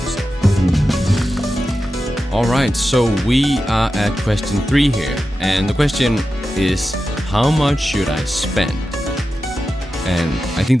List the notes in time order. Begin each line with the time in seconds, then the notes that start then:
Already playing: B2 E3 B3 E4 G#4 B4
0.06 E1 E4 D5, closed hi-hat
0.18 G#4 B4, kick, snare, clap, closed hi-hat, ride
0.31 E1 E4 G#4 B4
0.43 E1 F#4, cross-stick, open hi-hat, ride
0.56 E1 C#4, closed hi-hat
0.68 E4 F#4 G#4 B4, kick, closed hi-hat, ride
0.81 E1
0.93 E1 F#3 C#5, snare, open hi-hat, ride
1.06 E1 E4 G#4 D5, closed hi-hat
1.18 F#3, kick, snare, clap, closed hi-hat, ride
1.31 D1, snare
1.43 E1 C#5 D5, open hi-hat, ride
1.56 E1 E4 G#4 C#5, closed hi-hat
1.68 G#4 E5, kick, closed hi-hat, ride
1.81 E1, snare, clap
1.93 E1 E4 F#4 G#4 B4, open hi-hat, ride
2.06 E1 C#4, closed hi-hat
2.18 F#4, kick, snare, clap, closed hi-hat, ride
2.31 E1 E4 G#4 B4, closed hi-hat
2.43 E1 F#3, cross-stick, open hi-hat
2.56 E1 G#4, closed hi-hat
2.68 C#3 F#3 A3 C#4 F#4 G#4 C#5, kick, closed hi-hat, ride
2.81 F#1
2.93 F#1 C#5, open hi-hat, ride
3.06 F#1 A3 C#4 E4 F#4 G#4 F#5, closed hi-hat, ride
3.18 G#4, kick, snare, clap, closed hi-hat, ride
3.31 E1, snare
3.43 F#1 F#4 F#5, open hi-hat, ride
3.56 F#1 A3 C#4 F#4 G#4 E5, closed hi-hat
3.68 F#4 E5, kick, closed hi-hat, ride
3.81 F#1
3.93 F#1 F#3 A3 C#4 F#4 G#4 C#5, open hi-hat, ride
4.06 F#1 G#4 D5, closed hi-hat
4.18 F#3 C#5, kick, snare, clap, closed hi-hat, ride
4.31 F#1 A3 C#4 F#4 G#4 C#5
4.43 F#1 C#5, cross-stick, open hi-hat, ride
4.56 F#1 E4, closed hi-hat
4.68 A3 C#4 F#4 G#4 C#5, kick, closed hi-hat, ride
4.81 F#1
4.93 F#1 F#4 C#5, snare, open hi-hat, ride
5.06 F#1 A3 C#4 F#4 G#4 F#5, closed hi-hat
5.18 F#4, kick, snare, clap, closed hi-hat, ride
5.31 E1, snare
5.43 F#1 F#3 F#5, open hi-hat, ride
5.56 F#1 A3 C#4 F#4 G#4 E5, closed hi-hat
5.68 F#3 E5, kick, closed hi-hat, ride
5.81 F#1, snare, clap
5.93 F#1 A3 C#4 F#4 G#4 C#5, open hi-hat, ride
6.06 F#1 E4 D5, closed hi-hat
6.18 G#4 C#5, kick, snare, clap, closed hi-hat, ride
6.31 F#1 A3 C#4 F#4 G#4 C#5
6.43 F#1 F#4, cross-stick, open hi-hat
6.56 F#1 C#4, closed hi-hat
6.68 E3 A3 B3 C#4 E4 F#4 A4 C#5, kick, closed hi-hat, ride
6.81 A1
6.93 A1 F#3 D5, open hi-hat, ride
7.06 A1 B3 C#4 E4 G#4 A4 F#5, closed hi-hat, ride
7.18 F#3, kick, snare, clap, closed hi-hat, ride
7.31 E1, snare
7.43 A1 C#5 F#5, open hi-hat, ride
7.56 A1 B3 C#4 E4 A4 E5, closed hi-hat
7.68 G#4 E5, kick, closed hi-hat, ride
7.81 A1
7.93 A1 B3 C#4 E4 F#4 A4 C#5, snare, open hi-hat, ride
8.06 A1 C#4 D5, snare, closed hi-hat
8.18 F#4 B4, kick, clap, closed hi-hat, ride
8.31 A1 B3 C#4 E4 A4 C#5
8.43 A1 F#3, cross-stick, open hi-hat, ride
8.56 A1 G#4, closed hi-hat
8.68 F#3 B3 C#4 E4 A4 C#5, kick, closed hi-hat, ride
8.81 A1
8.93 A1 C#5, cross-stick, snare, open hi-hat, ride
9.06 A1 B3 C#4 E4 A4 F#5, closed hi-hat
9.18 G#4, kick, snare, clap, closed hi-hat, ride
9.31 E1, snare, closed hi-hat
9.43 A1 F#4 F#5, open hi-hat, ride
9.56 A1 B3 C#4 E4 A4 E5, closed hi-hat
9.68 F#4 E5, kick, snare, closed hi-hat, ride, reverse cymbal
9.81 A1, snare, clap, closed hi-hat, ride
9.93 A1 B3 C#4 E4 A4 C#5 F#5, snare, open hi-hat, ride
10.06 A1 E4, snare, open hi-hat, ride
10.18 C#5, snare, clap, closed hi-hat, ride
10.31 A1 B3 C#4 E4 A4 C#5
10.43 A1 A4, cross-stick, open hi-hat, high tom
10.56 B1 F#4, closed hi-hat, mid tom